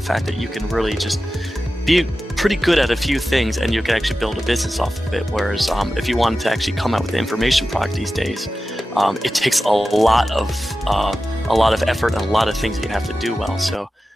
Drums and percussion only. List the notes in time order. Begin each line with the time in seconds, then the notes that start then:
0.07 cross-stick
0.17 kick, closed hi-hat
0.21 kick
0.24 kick, snare
0.28 kick
0.31 kick
0.35 kick
0.39 kick
0.54 closed hi-hat
0.60 closed hi-hat
0.70 kick, closed hi-hat
0.81 cross-stick
0.85 cross-stick
0.88 kick, cross-stick, snare
0.97 snare
1.02 snare, closed hi-hat
1.08 snare
1.13 kick, closed hi-hat
1.24 cross-stick
1.34 kick, closed hi-hat
1.45 closed hi-hat
1.56 cross-stick, closed hi-hat
1.66 kick
1.87 kick, closed hi-hat
1.98 cross-stick, snare
2.09 kick
2.19 closed hi-hat
2.30 kick, cross-stick, closed hi-hat
2.41 closed hi-hat
2.62 kick, snare
2.69 cross-stick, snare, closed hi-hat
2.76 snare
2.83 kick, closed hi-hat
3.04 kick, cross-stick, closed hi-hat
3.08 cross-stick, closed hi-hat
3.12 closed hi-hat
3.15 cross-stick, closed hi-hat
3.19 closed hi-hat
3.22 closed hi-hat
3.26 closed hi-hat
3.36 kick
3.58 cross-stick, closed hi-hat
3.68 kick, snare
3.90 kick, cross-stick, closed hi-hat
4.00 closed hi-hat
4.11 kick, closed hi-hat
4.32 kick, cross-stick, snare
4.39 snare, closed hi-hat
4.46 snare
4.54 closed hi-hat
4.56 closed hi-hat
4.59 closed hi-hat
4.62 kick, cross-stick, closed hi-hat
4.75 closed hi-hat
4.85 kick, closed hi-hat
4.96 closed hi-hat
5.07 kick, cross-stick
5.28 kick, closed hi-hat
5.39 cross-stick, snare
5.60 kick
5.71 closed hi-hat
5.81 kick, cross-stick, closed hi-hat
6.02 kick
6.13 cross-stick, closed hi-hat
6.24 kick, closed hi-hat
6.45 closed hi-hat
6.48 closed hi-hat
6.50 closed hi-hat
6.53 kick, cross-stick, closed hi-hat
6.56 closed hi-hat
6.58 closed hi-hat
6.61 closed hi-hat
6.64 closed hi-hat
6.66 closed hi-hat
6.77 kick
6.98 kick, closed hi-hat
7.09 snare
7.30 cross-stick, closed hi-hat
7.41 closed hi-hat
7.51 kick, closed hi-hat
7.73 kick, snare
7.83 closed hi-hat
7.94 kick, closed hi-hat
8.04 cross-stick
8.15 kick
8.26 closed hi-hat
8.36 cross-stick, closed hi-hat
8.68 closed hi-hat
8.79 cross-stick, snare, closed hi-hat
9.00 closed hi-hat
9.11 cross-stick
9.16 cross-stick, closed hi-hat
9.21 cross-stick, closed hi-hat
9.27 cross-stick
9.53 cross-stick
9.57 cross-stick
9.60 cross-stick
9.64 cross-stick, closed hi-hat
9.68 cross-stick
9.71 cross-stick
9.85 cross-stick, closed hi-hat
9.91 closed hi-hat
9.93 closed hi-hat
9.96 closed hi-hat
9.99 closed hi-hat
10.01 closed hi-hat
10.03 closed hi-hat
10.07 closed hi-hat
10.09 closed hi-hat
10.14 closed hi-hat
10.17 kick, closed hi-hat
10.28 closed hi-hat
10.39 cross-stick, closed hi-hat
10.49 kick, snare
10.60 closed hi-hat
10.70 kick, cross-stick, closed hi-hat
10.81 closed hi-hat
10.92 kick, closed hi-hat
11.02 closed hi-hat
11.13 kick, cross-stick, snare, closed hi-hat, percussion blips
11.24 closed hi-hat
11.45 kick, cross-stick, closed hi-hat
11.56 closed hi-hat
11.61 percussion blips
11.66 kick, closed hi-hat
11.72 closed hi-hat
11.77 closed hi-hat
11.82 closed hi-hat
11.88 kick, closed hi-hat
11.95 kick, closed hi-hat
12.02 kick
12.09 kick, closed hi-hat
12.12 closed hi-hat
12.16 cross-stick, snare, closed hi-hat
12.19 closed hi-hat
12.41 kick, closed hi-hat
12.51 closed hi-hat
12.62 kick, cross-stick, closed hi-hat
12.73 closed hi-hat
12.76 closed hi-hat
12.80 snare, closed hi-hat
12.83 kick, closed hi-hat
12.87 closed hi-hat
12.90 cross-stick, closed hi-hat
12.94 closed hi-hat
13.04 kick, closed hi-hat
13.26 closed hi-hat
13.36 kick
13.47 closed hi-hat
13.58 closed hi-hat
13.68 cross-stick, closed hi-hat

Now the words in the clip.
fact that you can really just be pretty good at a few things and you can actually build a business off of it. Whereas um, if you wanted to actually come out with an information product these days um, it takes a lot of uh, a lot of effort and a lot of things that you have to do well. So